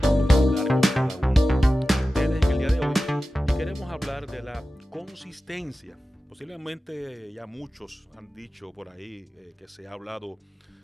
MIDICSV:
0, 0, Header, 1, 4, 480
1, 0, Start_track
1, 0, Tempo, 530973
1, 270, Time_signature, 4, 2, 24, 8
1, 7905, End_track
2, 0, Start_track
2, 0, Title_t, "FM electric piano"
2, 0, Program_c, 0, 5
2, 25, Note_on_c, 0, 60, 83
2, 28, Note_on_c, 0, 63, 69
2, 30, Note_on_c, 0, 70, 79
2, 34, Note_on_c, 0, 74, 95
2, 179, Note_off_c, 0, 60, 0
2, 180, Note_off_c, 0, 63, 0
2, 182, Note_off_c, 0, 70, 0
2, 183, Note_off_c, 0, 74, 0
2, 264, Note_on_c, 0, 60, 93
2, 266, Note_on_c, 0, 62, 70
2, 269, Note_on_c, 0, 70, 88
2, 272, Note_on_c, 0, 74, 100
2, 325, Note_on_c, 0, 63, 83
2, 326, Note_off_c, 0, 62, 0
2, 873, Note_off_c, 0, 60, 0
2, 876, Note_off_c, 0, 70, 0
2, 877, Note_off_c, 0, 74, 0
2, 903, Note_off_c, 0, 63, 0
2, 1228, Note_on_c, 0, 60, 88
2, 1230, Note_on_c, 0, 63, 83
2, 1232, Note_on_c, 0, 70, 80
2, 1235, Note_on_c, 0, 74, 87
2, 1684, Note_off_c, 0, 60, 0
2, 1684, Note_off_c, 0, 63, 0
2, 1686, Note_off_c, 0, 70, 0
2, 1687, Note_off_c, 0, 74, 0
2, 1947, Note_on_c, 0, 60, 73
2, 1949, Note_on_c, 0, 63, 75
2, 1951, Note_on_c, 0, 70, 73
2, 1954, Note_on_c, 0, 74, 88
2, 2100, Note_off_c, 0, 60, 0
2, 2101, Note_off_c, 0, 63, 0
2, 2102, Note_off_c, 0, 70, 0
2, 2104, Note_off_c, 0, 74, 0
2, 2185, Note_on_c, 0, 60, 93
2, 2188, Note_on_c, 0, 65, 83
2, 2192, Note_on_c, 0, 69, 79
2, 2192, Note_on_c, 0, 74, 96
2, 2794, Note_off_c, 0, 60, 0
2, 2795, Note_off_c, 0, 65, 0
2, 2797, Note_off_c, 0, 69, 0
2, 2797, Note_off_c, 0, 74, 0
2, 3148, Note_on_c, 0, 60, 85
2, 3149, Note_on_c, 0, 65, 78
2, 3152, Note_on_c, 0, 69, 86
2, 3155, Note_on_c, 0, 74, 95
2, 3604, Note_off_c, 0, 60, 0
2, 3604, Note_off_c, 0, 65, 0
2, 3606, Note_off_c, 0, 69, 0
2, 3607, Note_off_c, 0, 74, 0
2, 3866, Note_on_c, 0, 60, 73
2, 3868, Note_on_c, 0, 65, 73
2, 3870, Note_on_c, 0, 69, 67
2, 3873, Note_on_c, 0, 74, 89
2, 4019, Note_off_c, 0, 60, 0
2, 4020, Note_off_c, 0, 65, 0
2, 4022, Note_off_c, 0, 69, 0
2, 4023, Note_off_c, 0, 74, 0
2, 4106, Note_on_c, 0, 60, 89
2, 4108, Note_on_c, 0, 65, 87
2, 4111, Note_on_c, 0, 69, 85
2, 4114, Note_on_c, 0, 74, 104
2, 4714, Note_off_c, 0, 60, 0
2, 4715, Note_off_c, 0, 65, 0
2, 4717, Note_off_c, 0, 69, 0
2, 4718, Note_off_c, 0, 74, 0
2, 5069, Note_on_c, 0, 60, 81
2, 5071, Note_on_c, 0, 65, 78
2, 5075, Note_on_c, 0, 69, 76
2, 5077, Note_on_c, 0, 74, 99
2, 5524, Note_off_c, 0, 60, 0
2, 5525, Note_off_c, 0, 65, 0
2, 5527, Note_off_c, 0, 69, 0
2, 5528, Note_off_c, 0, 74, 0
2, 5787, Note_on_c, 0, 60, 75
2, 5790, Note_on_c, 0, 65, 64
2, 5792, Note_on_c, 0, 69, 75
2, 5795, Note_on_c, 0, 74, 84
2, 5940, Note_off_c, 0, 60, 0
2, 5941, Note_off_c, 0, 65, 0
2, 5943, Note_off_c, 0, 69, 0
2, 5944, Note_off_c, 0, 74, 0
2, 7905, End_track
3, 0, Start_track
3, 0, Title_t, "Analog synth bass"
3, 0, Program_c, 1, 38
3, 31, Note_on_c, 1, 31, 99
3, 221, Note_off_c, 1, 31, 0
3, 271, Note_on_c, 1, 36, 106
3, 461, Note_off_c, 1, 36, 0
3, 631, Note_on_c, 1, 48, 87
3, 726, Note_off_c, 1, 48, 0
3, 750, Note_on_c, 1, 48, 45
3, 798, Note_off_c, 1, 48, 0
3, 869, Note_on_c, 1, 48, 101
3, 964, Note_off_c, 1, 48, 0
3, 1110, Note_on_c, 1, 36, 91
3, 1205, Note_off_c, 1, 36, 0
3, 1351, Note_on_c, 1, 36, 111
3, 1446, Note_off_c, 1, 36, 0
3, 1472, Note_on_c, 1, 48, 93
3, 1662, Note_off_c, 1, 48, 0
3, 1710, Note_on_c, 1, 36, 101
3, 1901, Note_off_c, 1, 36, 0
3, 1948, Note_on_c, 1, 33, 93
3, 2139, Note_off_c, 1, 33, 0
3, 2191, Note_on_c, 1, 38, 114
3, 2381, Note_off_c, 1, 38, 0
3, 2549, Note_on_c, 1, 50, 100
3, 2645, Note_off_c, 1, 50, 0
3, 2668, Note_on_c, 1, 50, 44
3, 2717, Note_off_c, 1, 50, 0
3, 2788, Note_on_c, 1, 50, 116
3, 2884, Note_off_c, 1, 50, 0
3, 3031, Note_on_c, 1, 38, 97
3, 3126, Note_off_c, 1, 38, 0
3, 3150, Note_on_c, 1, 38, 98
3, 3390, Note_on_c, 1, 36, 89
3, 3403, Note_off_c, 1, 38, 0
3, 3580, Note_off_c, 1, 36, 0
3, 3630, Note_on_c, 1, 33, 113
3, 3821, Note_off_c, 1, 33, 0
3, 3869, Note_on_c, 1, 33, 94
3, 4060, Note_off_c, 1, 33, 0
3, 4110, Note_on_c, 1, 38, 114
3, 4301, Note_off_c, 1, 38, 0
3, 4467, Note_on_c, 1, 50, 101
3, 4564, Note_off_c, 1, 50, 0
3, 4706, Note_on_c, 1, 50, 108
3, 4803, Note_off_c, 1, 50, 0
3, 4948, Note_on_c, 1, 38, 84
3, 5044, Note_off_c, 1, 38, 0
3, 5188, Note_on_c, 1, 38, 87
3, 5284, Note_off_c, 1, 38, 0
3, 5310, Note_on_c, 1, 50, 110
3, 5501, Note_off_c, 1, 50, 0
3, 5547, Note_on_c, 1, 38, 100
3, 5739, Note_off_c, 1, 38, 0
3, 5787, Note_on_c, 1, 33, 91
3, 5979, Note_off_c, 1, 33, 0
3, 7905, End_track
4, 0, Start_track
4, 0, Title_t, "Drums"
4, 30, Note_on_c, 9, 42, 80
4, 120, Note_off_c, 9, 42, 0
4, 272, Note_on_c, 9, 36, 122
4, 272, Note_on_c, 9, 42, 104
4, 362, Note_off_c, 9, 36, 0
4, 362, Note_off_c, 9, 42, 0
4, 512, Note_on_c, 9, 42, 65
4, 602, Note_off_c, 9, 42, 0
4, 750, Note_on_c, 9, 42, 87
4, 755, Note_on_c, 9, 38, 109
4, 758, Note_on_c, 9, 39, 97
4, 840, Note_off_c, 9, 42, 0
4, 845, Note_off_c, 9, 38, 0
4, 848, Note_off_c, 9, 39, 0
4, 992, Note_on_c, 9, 42, 75
4, 1083, Note_off_c, 9, 42, 0
4, 1230, Note_on_c, 9, 36, 116
4, 1231, Note_on_c, 9, 42, 91
4, 1321, Note_off_c, 9, 36, 0
4, 1322, Note_off_c, 9, 42, 0
4, 1471, Note_on_c, 9, 42, 77
4, 1472, Note_on_c, 9, 36, 93
4, 1561, Note_off_c, 9, 42, 0
4, 1562, Note_off_c, 9, 36, 0
4, 1713, Note_on_c, 9, 42, 84
4, 1715, Note_on_c, 9, 38, 113
4, 1718, Note_on_c, 9, 39, 101
4, 1803, Note_off_c, 9, 42, 0
4, 1805, Note_off_c, 9, 38, 0
4, 1808, Note_off_c, 9, 39, 0
4, 1951, Note_on_c, 9, 42, 66
4, 2041, Note_off_c, 9, 42, 0
4, 2192, Note_on_c, 9, 36, 127
4, 2193, Note_on_c, 9, 42, 103
4, 2282, Note_off_c, 9, 36, 0
4, 2283, Note_off_c, 9, 42, 0
4, 2432, Note_on_c, 9, 36, 94
4, 2433, Note_on_c, 9, 42, 76
4, 2523, Note_off_c, 9, 36, 0
4, 2523, Note_off_c, 9, 42, 0
4, 2670, Note_on_c, 9, 42, 90
4, 2675, Note_on_c, 9, 38, 111
4, 2678, Note_on_c, 9, 39, 87
4, 2760, Note_off_c, 9, 42, 0
4, 2765, Note_off_c, 9, 38, 0
4, 2768, Note_off_c, 9, 39, 0
4, 2913, Note_on_c, 9, 42, 81
4, 3003, Note_off_c, 9, 42, 0
4, 3150, Note_on_c, 9, 36, 119
4, 3151, Note_on_c, 9, 42, 94
4, 3240, Note_off_c, 9, 36, 0
4, 3241, Note_off_c, 9, 42, 0
4, 3392, Note_on_c, 9, 42, 72
4, 3482, Note_off_c, 9, 42, 0
4, 3633, Note_on_c, 9, 42, 100
4, 3635, Note_on_c, 9, 38, 108
4, 3638, Note_on_c, 9, 39, 94
4, 3724, Note_off_c, 9, 42, 0
4, 3725, Note_off_c, 9, 38, 0
4, 3729, Note_off_c, 9, 39, 0
4, 3869, Note_on_c, 9, 42, 68
4, 3960, Note_off_c, 9, 42, 0
4, 4111, Note_on_c, 9, 36, 127
4, 4112, Note_on_c, 9, 42, 102
4, 4201, Note_off_c, 9, 36, 0
4, 4202, Note_off_c, 9, 42, 0
4, 4351, Note_on_c, 9, 42, 72
4, 4441, Note_off_c, 9, 42, 0
4, 4588, Note_on_c, 9, 42, 82
4, 4593, Note_on_c, 9, 38, 110
4, 4596, Note_on_c, 9, 39, 90
4, 4678, Note_off_c, 9, 42, 0
4, 4683, Note_off_c, 9, 38, 0
4, 4686, Note_off_c, 9, 39, 0
4, 4830, Note_on_c, 9, 46, 82
4, 4921, Note_off_c, 9, 46, 0
4, 5069, Note_on_c, 9, 36, 115
4, 5070, Note_on_c, 9, 48, 60
4, 5159, Note_off_c, 9, 36, 0
4, 5161, Note_off_c, 9, 48, 0
4, 5191, Note_on_c, 9, 48, 55
4, 5281, Note_off_c, 9, 48, 0
4, 5310, Note_on_c, 9, 47, 72
4, 5400, Note_off_c, 9, 47, 0
4, 5428, Note_on_c, 9, 47, 73
4, 5518, Note_off_c, 9, 47, 0
4, 5549, Note_on_c, 9, 45, 85
4, 5639, Note_off_c, 9, 45, 0
4, 5668, Note_on_c, 9, 45, 75
4, 5759, Note_off_c, 9, 45, 0
4, 5789, Note_on_c, 9, 43, 97
4, 5879, Note_off_c, 9, 43, 0
4, 5910, Note_on_c, 9, 43, 106
4, 6000, Note_off_c, 9, 43, 0
4, 7905, End_track
0, 0, End_of_file